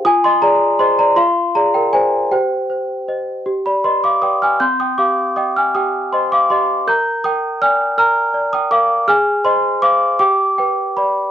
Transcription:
\new Staff \with { instrumentName = "Celesta" } { \time 6/8 \key c \minor \tempo 4. = 53 << { <aes'' ees'''>16 <ees'' c'''>16 <d'' bes''>8 <ees'' c'''>16 <d'' bes''>16 <f'' c'''>8 <d'' bes''>16 <bes' g''>16 <c'' aes''>8 | <c'' g''>4.~ <c'' g''>16 <d'' b''>16 <ees'' c'''>16 <f'' d'''>16 <g'' ees'''>16 <aes'' f'''>16 | <c''' g'''>16 <g'' ees'''>16 <f'' d'''>8 <g'' ees'''>16 <aes'' f'''>16 <g'' ees'''>8 <ees'' c'''>16 <f'' d'''>16 <ees'' c'''>8 | <bes'' g'''>8 <g'' ees'''>8 <aes'' f'''>8 <bes'' f'''>8. <g'' ees'''>16 <f'' d'''>8 |
<aes'' f'''>8 <ees'' c'''>8 <f'' d'''>8 <g'' d'''>8 <b' g''>8 <d'' b''>8 | } \\ { f'8 aes'8 <aes' c''>8 f'8 aes'8 <aes' d''>8 | g'8 c''8 <c'' ees''>8 g'8 b'8 <b' d''>8 | c'8 g'8 ees''8 g'8 c''8 g'8 | bes'8 bes'8 d''8 bes'8 d''8 bes'8 |
aes'8 c''8 c''8 g'4 b'8 | } >> }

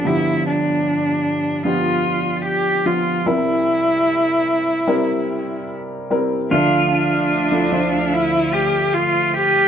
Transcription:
<<
  \new Staff \with { instrumentName = "Pedal steel guitar" } { \time 4/4 \key c \mixolydian \tempo 4 = 75 r1 | r1 | \key d \minor f'1 | }
  \new Staff \with { instrumentName = "Cello" } { \time 4/4 \key c \mixolydian e'8 d'4. f'4 g'8 f'8 | e'2. r4 | \key d \minor d'8 d'4. e'8 g'8 f'8 g'8 | }
  \new Staff \with { instrumentName = "Felt piano" } { \time 4/4 \key c \mixolydian <f b d' g'>4~ <f b d' g'>16 r8. <f b d' g'>4 r8 <f b d' f'>16 r16 | <g c' e' bes'>4~ <g c' e' bes'>16 r8. <g c' e' bes'>4 r8 <g c' e' bes'>16 r16 | \key d \minor <f d' a' e''>8. r8 <f d' e' a'>16 <f d' c'' e''>4~ <f d' c'' e''>16 r4 r16 | }
  \new Staff \with { instrumentName = "Felt piano" } { \clef bass \time 4/4 \key c \mixolydian <g,, g,>1 | <c, c>1 | \key d \minor <d, d>1 | }
  \new Staff \with { instrumentName = "String section" } { \clef bass \time 4/4 \key c \mixolydian r1 | r1 | \key d \minor <d, d f e''>1 | }
>>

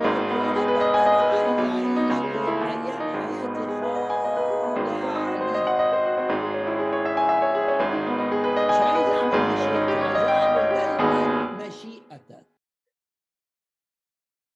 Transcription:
\new Staff \with { instrumentName = "Grand piano" } { \time 3/4 \key gis \minor \tempo 4 = 116 << { r4. r16 gis''8 r8. | r8. dis'16 r8. e'16 r8. dis'16 | r4. r16 gis''8 r8. | r4. r16 fis''8 r8. |
r4. r16 gis''8 r8. | r4. r16 gis''8 r8. | r4. r16 g''8 r8. | <gis,, dis, gis b dis' gis'>8 r2 r8 | } \\ { <gis,, gis,>16 dis16 b16 dis'16 gis'16 b'16 dis''8 dis''16 b'16 gis'16 b16 | b,,16 b,16 b8 cis,16 cis16 a8 dis,16 ais,16 ais8 | <gis,, gis,>16 dis16 b16 dis'16 gis'16 b'16 dis''8 dis''16 b'16 gis'16 b16 | <gis,, gis,>16 dis16 bis16 dis'16 fis'16 bis'16 dis''8 dis''16 bis'16 fis'16 bis16 |
<gis,, gis,>16 gis16 cis'16 e'16 gis'16 cis''16 e''8 e''16 cis''16 gis'16 cis'16 | <gis,, gis,>16 dis16 b16 dis'16 gis'16 b'16 dis''8 dis''16 b'16 gis'16 b16 | <gis,, gis,>16 dis16 cis'16 dis'16 g'16 cis''16 dis''8 dis''16 cis''16 g'16 cis'16 | r2. | } >> }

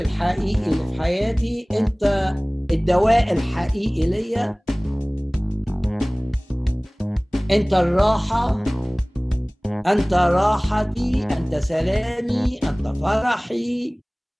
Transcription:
<<
  \new Staff \with { instrumentName = "Fretless electric bass" } { \clef bass \time 4/4 \key gis \minor \tempo 4 = 91 gis,,8 fis,,16 gis,16 b,,8 r16 b,,8 r16 gis,16 r16 gis,,16 cis,8. | gis,,8 fis,,16 gis,16 b,,8 r16 b,,8 r16 gis,16 r16 gis,,16 cis,8. | gis,,8 fis,,16 gis,16 b,,8 r16 b,,8 r16 gis,16 r16 gis,,16 cis,8. | gis,,8 fis,,16 gis,16 b,,8 r16 b,,8 r16 gis,16 r16 gis,,16 cis,8. |
gis,,8 fis,,16 gis,16 b,,8 r16 b,,8 r16 gis,16 r16 gis,,16 cis,8. | }
  \new DrumStaff \with { instrumentName = "Drums" } \drummode { \time 4/4 <hh bd>16 hh16 hh16 <hh bd sn>16 <hh sn>16 hh16 <hho bd>16 <hh sn>16 <hh bd>16 hh16 hh16 <hh bd>16 <hh sn>16 hh16 hh8 | <hh bd>8 hh16 <hh bd>16 <hh sn>16 <hh sn>16 <hh bd>16 hh16 <hh bd>16 <hh sn>16 hh8 <hh sn>16 <hh sn>16 hh16 hh16 | <hh bd>16 hh16 hh16 <hh bd>16 <hh sn>16 hh16 <hho bd>16 hh16 <hh bd>16 <hh sn>16 hh16 <hh bd>16 <hh sn>16 hh16 hh8 | <hh bd>8 hh16 <hh bd>16 <hh sn>16 <hh sn>16 <hh bd>16 hh16 <hh bd>16 hh16 hh8 <hh sn>16 hh16 hh16 hh16 |
<hh bd>16 hh16 hh16 <hh bd>16 <hh sn>16 hh16 <hho bd>16 <hh sn>16 <hh bd>16 hh16 hh16 <hh bd>16 <hh sn>16 hh16 hh8 | }
>>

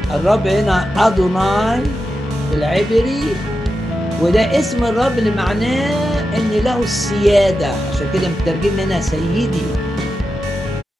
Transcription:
<<
  \new Staff \with { instrumentName = "Soft synth lead" } { \time 4/4 \key fis \minor \tempo 4 = 133 r8 e''4. cis''8 b'4 a'8~ | a'8 a'2 r4. | r8 e''4. cis''8 b'4 a'8~ | a'8 a'2 r4. |
r8 cis''4. a'2 | a'2~ a'8 cis''4. | }
  \new Staff \with { instrumentName = "Clean electric guitar" } { \time 4/4 \key fis \minor b'4 r8 a'8 cis''8 b'8 a'8 gis'8 | b'4 r8 a'8 cis''8 b'8 a'8 gis'8 | b'4 r8 a'8 cis''8 b'8 a'8 gis'8 | b'4 r8 a'8 cis''8 b'8 a'8 gis'8 |
b'4 r8 a'8 cis''8 b'8 a'8 gis'8 | b'4 r8 a'8 cis''8 b'8 a'8 gis'8 | }
  \new Staff \with { instrumentName = "Clean electric guitar" } { \time 4/4 \key fis \minor fis,8 cis8 a8 cis'8 fis'8 a8 fis'8 cis'8 | fis,8 cis8 a8 cis'8 fis'8 a8 fis'8 cis'8 | a,8 e8 a8 cis'8 fis'8 a8 fis'8 cis'8 | a,8 e8 a8 cis'8 fis'8 a8 fis'8 cis'8 |
fis,8 cis8 a8 cis'8 fis'8 a8 fis'8 cis'8 | fis,8 cis8 a8 cis'8 fis'8 a8 fis'8 cis'8 | }
  \new Staff \with { instrumentName = "Distorted electric guitar" } { \clef bass \time 4/4 \key fis \minor fis,8 cis8 cis8 a8 fis8 cis8 fis8 cis8 | fis,8 cis8 cis8 a8 fis8 cis8 fis8 cis8 | a,8 fis8 a,8 cis'8 fis8 a,8 fis8 a,8 | a,8 fis8 a,8 cis'8 fis8 a,8 fis8 a,8 |
fis,8 cis8 cis8 a8 fis8 cis8 fis8 cis8 | fis,8 cis8 cis8 a8 fis8 cis8 fis8 cis8 | }
  \new Staff \with { instrumentName = "Fingered electric bass" } { \clef bass \time 4/4 \key fis \minor fis,,8 cis,2 r8 fis,,4 | fis,,8 cis,2 r8 gis,,4 | a,,8 e,2 r8 a,,4 | a,,8 e,2 r8 cis,4 |
fis,,8 cis,2 r8 fis,,4 | fis,,8 cis,2 e,,8 fis,,8 gis,,8 | }
  \new DrumStaff \with { instrumentName = "Drums" } \drummode { \time 4/4 <hho bd>4 hho8 bd8 <hho sn>8 bd8 hho4 | <hho bd>4 hho8 bd8 <hho sn>8 bd8 hho16 sn8. | <hho bd>4 hho8 bd8 <hho sn>8 bd8 hho4 | <hho bd>4 hho8 bd8 <hho sn>8 bd8 hho4 |
<hho bd>4 hho8 bd8 <hho sn>8 bd8 hho4 | <hho bd>4 hho8 bd8 <hho sn>8 bd8 hho4 | }
>>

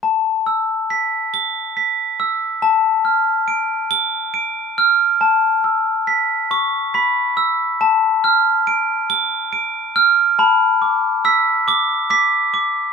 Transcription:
\new Staff \with { instrumentName = "Glockenspiel" } { \time 6/8 \key d \lydian \tempo 4. = 46 << { a''8 e'''8 b'''8 a''''8 b'''8 e'''8 | a''8 f'''8 d''''8 a''''8 d''''8 f'''8 | a''8 e'''8 b'''8 a''''8 b'''8 e'''8 | a''8 f'''8 d''''8 a''''8 d''''8 f'''8 |
a''8 d'''8 b'''8 a''''8 b'''8 d'''8 | } \\ { r2. | r2. | r4. cis'''8 b''4 | r2. |
b''4 e'''8 d'''8 d'''4 | } >> }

